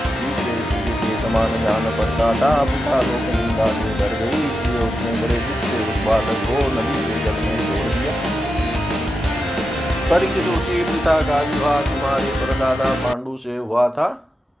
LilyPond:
<<
  \new Staff \with { instrumentName = "Lead electric guitar" } { \time 4/4 \key c \minor \tempo 4 = 183 <c' c''>4 <ees' ees''>4 <f' f''>8 <ees' ees''>4 <c' c''>8 | <c' c''>8 <c' c''>8 <bes bes'>2~ <bes bes'>8 <c' c''>8~ | <c' c''>4 <ees' ees''>8 <ees' ees''>8 <f' f''>8 <ees' ees''>8 <d' d''>8 <c' c''>8 | <c' c''>4 <bes bes'>2~ <bes bes'>8 r8 |
r4 <ees' ees''>8 <g' g''>4 <g' g''>4 <aes' aes''>8 | <g' g''>8 <g' g''>4 <ees' ees''>2 <c' c''>8~ | <c' c''>4 <ees' ees''>8 <f' f''>4 <ees' ees''>4 r8 | <d' d''>8 <c' c''>4 <c' c''>8 <c' c''>4 <c' c''>8 <bes bes'>8~ |
<bes bes'>4. <c' c''>4 <d' d''>4 <ees' ees''>8 | <c' c''>4 <c' c''>4 r4 <c' c''>8 <bes bes'>8 | }
  \new Staff \with { instrumentName = "Distorted electric guitar" } { \clef bass \time 4/4 \key c \minor <c g c' ees'>1 | <ees g bes ees'>1 | <aes, ees aes c' ees'>1 | <f aes c' f'>1 |
<c g c' ees'>1 | <ees g bes ees'>1 | <aes, ees aes c' ees'>1 | <f aes c' f'>2 <c ees g c' g'>2 |
<c ees g c' g'>8 <c ees g c' g'>8 <c ees g c' g'>8 <c ees g c' g'>8 <c ees g c' g'>8 <c ees g c' g'>8 <c ees g c' g'>8 <c ees g c' g'>8 | <c ees g c' g'>8 <c ees g c' g'>8 <c ees g c' g'>8 <c ees g c' g'>8 <c ees g c' g'>8 <c ees g c' g'>8 <c ees g c' g'>8 <c ees g c' g'>8 | }
  \new Staff \with { instrumentName = "Distorted electric guitar" } { \clef bass \time 4/4 \key c \minor r1 | r1 | r1 | r1 |
<c g c'>1 | <ees bes ees'>1 | <aes, ees aes>1 | <f, c f>2 <c g c'>2 |
r1 | r1 | }
  \new Staff \with { instrumentName = "Picked electric bass" } { \clef bass \time 4/4 \key c \minor c,8 c,8 f,4 g,8 c,8 g,8 c,8 | ees,8 ees,8 ees,8 ees,8 ees,8 bes,8 ees,8 c8 | aes,,8 aes,,8 c,4 ees,8 aes,,8 ees,8 aes,,8 | f,,8 f,,8 f,,8 f,,8 f,,8 c,8 f,,8 ees,8 |
c,8 c,8 f,4 g,8 c,8 g,8 c,8 | ees,8 ees,8 ees,8 ees,8 ees,8 bes,8 ees,8 c8 | aes,,8 aes,,8 c,4 ees,8 aes,,8 ees,8 aes,,8 | f,,8 f,,8 f,,8 d,8 c,8 g,8 c,8 bes,8 |
c,8 c,8 c,8 c,8 c4 bes,,4 | c,8 c,8 c,8 c,8 c4 bes,,4 | }
  \new DrumStaff \with { instrumentName = "Drums" } \drummode { \time 4/4 <cymc bd>8 cymc8 <cymc sn>8 cymc8 <cymc bd>8 <cymc bd>8 <cymc sn>8 <cymc bd>8 | <cymc bd>8 cymc8 <cymc sn>8 cymc8 <cymc bd>8 <cymc bd>8 <cymc sn>8 <cymc bd>8 | <cymc bd>8 cymc8 <cymc sn>8 cymc8 <cymc bd>8 <cymc bd>8 <cymc sn>8 <cymc bd>8 | <cymc bd>8 cymc8 <cymc sn>8 cymc8 <cymc bd>8 <cymc bd>8 sn8 sn8 |
<cymc bd>8 cymc8 <cymc sn>8 cymc8 <cymc bd>8 <cymc bd>8 <cymc sn>8 <cymc bd>8 | <cymc bd>8 cymc8 <cymc sn>8 cymc8 <cymc bd>8 <cymc bd>8 <cymc sn>8 <cymc bd>8 | <cymc bd>8 cymc8 <cymc sn>8 cymc8 <cymc bd>8 <cymc bd>8 <cymc sn>8 <cymc bd>8 | <cymc bd>8 cymc8 <cymc sn>8 cymc8 <cymc bd>8 <cymc bd>8 sn8 sn8 |
<cymc bd>4 <cymc sn>8 bd8 <cymc bd>4 <cymc sn>4 | <cymc bd>4 <cymc sn>8 bd8 <cymc bd>4 <cymc sn>4 | }
>>